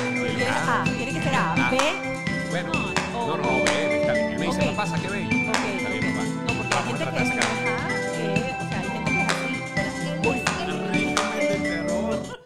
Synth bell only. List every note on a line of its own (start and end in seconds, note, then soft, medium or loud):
0.00 0.13 D7 medium
0.15 0.35 C7 medium
0.39 0.59 B6 medium
0.86 1.52 E7 loud
1.57 2.01 D7 medium
2.03 2.23 C7 medium
2.27 2.46 B6 medium
2.74 3.40 E7 loud
3.44 3.88 D7 medium
3.90 4.10 C7 medium
4.15 4.34 B6 medium
4.61 5.27 E7 loud
5.31 5.75 D7 medium
5.78 5.98 C7 medium
6.02 6.22 B6 medium
6.49 7.15 E7 loud
7.19 7.63 D7 medium
7.66 7.85 C7 medium
7.89 8.09 B6 medium
8.36 9.02 E7 loud
9.07 9.51 D7 medium
9.53 9.73 C7 medium
9.77 9.96 B6 medium
10.24 10.90 E7 loud
10.94 11.38 D7 medium
11.40 11.60 C7 medium
11.65 11.84 B6 medium